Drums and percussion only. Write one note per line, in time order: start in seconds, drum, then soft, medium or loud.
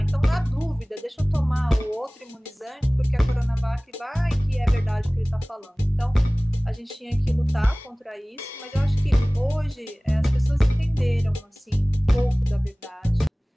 0.08 closed hi-hat medium
0.23 kick loud
0.23 cross-stick loud
0.23 closed hi-hat medium
0.45 closed hi-hat medium
0.61 closed hi-hat medium
0.81 closed hi-hat soft
0.97 closed hi-hat medium
1.19 closed hi-hat medium
1.34 closed hi-hat medium
1.56 closed hi-hat medium
1.71 kick loud
1.71 cross-stick loud
1.71 closed hi-hat loud
1.92 closed hi-hat soft
2.07 open hi-hat medium
2.29 closed hi-hat medium
2.46 closed hi-hat medium
2.67 closed hi-hat soft
2.83 closed hi-hat medium
3.04 closed hi-hat medium
3.19 kick loud
3.19 cross-stick loud
3.19 closed hi-hat medium
3.41 closed hi-hat medium
3.57 closed hi-hat medium
3.77 closed hi-hat soft
3.93 closed hi-hat medium
4.15 closed hi-hat medium
4.31 cross-stick medium
4.31 closed hi-hat medium
4.52 closed hi-hat medium
4.67 kick loud
4.67 cross-stick loud
4.67 closed hi-hat loud
4.89 closed hi-hat soft
5.03 closed hi-hat medium
5.25 closed hi-hat medium
5.42 closed hi-hat loud
5.63 closed hi-hat soft
5.79 closed hi-hat medium
6.00 closed hi-hat medium
6.15 kick loud
6.15 cross-stick loud
6.15 closed hi-hat medium
6.38 closed hi-hat medium
6.53 closed hi-hat medium
6.74 closed hi-hat soft
6.90 closed hi-hat medium
7.11 closed hi-hat medium
7.27 closed hi-hat medium
7.49 closed hi-hat medium
7.64 kick loud
7.64 crash medium
8.38 crash medium
8.59 closed hi-hat soft
8.76 closed hi-hat medium
8.97 closed hi-hat medium
9.12 kick loud
9.12 cross-stick loud
9.12 closed hi-hat medium
9.35 closed hi-hat medium
9.50 closed hi-hat medium
9.71 closed hi-hat soft
9.87 closed hi-hat medium
10.08 closed hi-hat medium
10.24 cross-stick medium
10.24 closed hi-hat medium
10.46 closed hi-hat medium
10.60 kick loud
10.60 cross-stick loud
10.60 closed hi-hat loud
10.82 closed hi-hat soft
10.97 closed hi-hat medium
11.19 closed hi-hat medium
11.35 closed hi-hat medium
11.56 closed hi-hat medium
11.72 closed hi-hat medium
11.93 closed hi-hat medium
12.09 kick loud
12.09 cross-stick loud
12.09 closed hi-hat medium
12.31 closed hi-hat medium
12.46 closed hi-hat medium
12.67 closed hi-hat soft
12.82 closed hi-hat medium
13.04 closed hi-hat medium
13.20 cross-stick medium
13.20 closed hi-hat medium